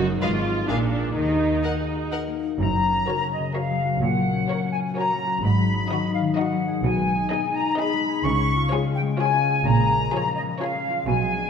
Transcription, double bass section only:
Already playing: F#1
0.21 G#1
0.68 A#1
1.16 D#2
2.60 F#1
4.02 A#1
5.42 G#1
6.83 B1
8.24 C#2
9.65 A#1
11.06 B1

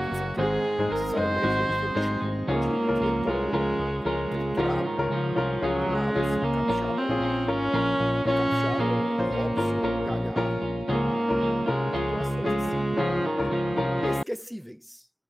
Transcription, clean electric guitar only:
Already playing: F#3 A#3 C#4
0.11 F#3 A#3 C#4 F#4
0.37 G#2 D#3 G#3 C4 D#4 G#4
0.63 G#3 C4 D#4 G#4
0.89 G#3 C4 D#4 G#4
1.15 G#3 C4 D#4 G#4
1.42 G#2 D#3 G#3 C4 D#4 G#4
1.68 G#3 C4 D#4 G#4
1.94 G#3 C4 D#4 G#4
2.21 G#3 C4 D#4 G#4
2.47 C#3 F3 G#3 C#4 F4
2.73 G#3 C#4 F4
3.00 F3 G#3 C#4 F4
3.27 G#3 C#4 F4
3.53 C#3 F3 G#3 C#4 F4
3.79 G#3 C#4 F4
4.05 F3 G#3 C#4 F4
4.31 G#3 C#4 F4
4.57 C#3 F3 G#3 C#4 F4
4.84 G#3 C#4 F4
5.11 F3 G#3 C#4 F4
5.36 G#3 C#4 F4
5.63 C#3 F3 G#3 C#4 F4
5.89 G#3 C#4 F4
6.14 F3 G#3 C#4 F4
6.42 G#3 C#4 F4
6.67 A#2 F3 A#3 C#4 F4
6.95 A#3 C#4 F4
7.20 F3 A#3 C#4 F4
7.47 A#3 C#4 F4
7.73 A#2 F3 A#3 C#4 F4
7.99 A#3 C#4 F4
8.25 F3 A#3 C#4 F4
8.52 A#3 C#4 F4
8.78 A#2 F3 A#3 C#4 F4
9.04 A#3 C#4 F4
9.31 F3 A#3 C#4 F4
9.57 A#3 C#4 F4
9.83 A#2 F3 A#3 C#4 F4
10.09 A#3 C#4 F4
10.36 F3 A#3 C#4 F4
10.62 A#3 C#4 F4
10.88 C#3 F3 G#3 C#4 F4
11.13 G#3 C#4 F4
11.41 F3 G#3 C#4 F4
11.66 G#3 C#4 F4
11.93 C#3 F3 G#3 C#4 F4
12.18 G#3 C#4 F4
12.44 F3 G#3 C#4 F4
12.71 G#3 C#4 F4
12.98 C#3 F3 G#3 C#4 F4
13.24 G#3 C#4 F4
13.50 F3 G#3 C#4 F4
13.76 G#3 C#4 F4
14.02 C#3 F3 G#3 C#4 F4

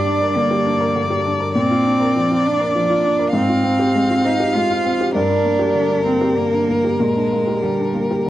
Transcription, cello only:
Already playing: D4
0.37 A#3
1.56 C4
2.45 D4
2.75 D4
3.33 C4
4.25 D#4
4.54 F4
5.14 D4
6.06 C4
6.36 A#3
7.00 G#3
7.62 G3

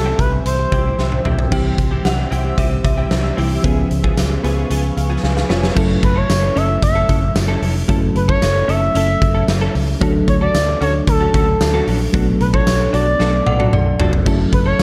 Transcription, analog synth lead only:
Already playing: A4
0.19 B4
0.46 C5
6.04 B4
6.17 C#5
6.57 E5
6.83 E5
8.16 B4
8.29 C#5
8.69 E5
8.95 E5
10.29 C#5
10.42 D5
10.82 C#5
11.08 A4
11.34 A4
12.40 B4
12.54 C#5
12.94 D5
14.53 B4
14.66 C#5

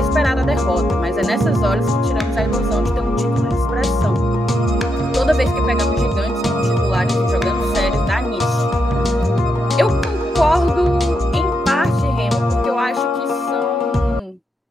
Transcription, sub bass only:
0.11 C#2
0.76 A#1
1.41 A#2
2.06 A#1
2.38 A#1
2.53 F1
2.71 G#1
3.03 F1
3.17 A#2
3.51 A#1
4.00 A#2
4.66 A#1
5.14 A#1
5.31 C#2
5.97 A#1
6.62 A#2
7.28 A#1
7.60 A#1
7.75 F1
7.93 G#1
8.40 A#2
8.72 A#1
9.23 A#2
9.89 A#1
10.36 A#1
10.55 C#2
11.20 A#1
11.85 A#2
12.50 A#1
13.94 A#1

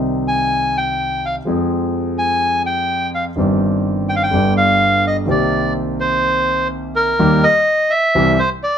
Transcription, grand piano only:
Already playing: C2 C3 D#3 G3 C4 D#4
1.45 F2 F3 G#3 C4 G#4
3.35 G1 G2 D#3 G3 C4
3.40 G4
4.31 G1 G2 D3 G3 B3 G4
5.26 C2 C3 D#3 A#3 C4 G4
7.19 D#2 D#3 G3 A#3 G4
8.15 C2 C3 E3 G3 C4 G4

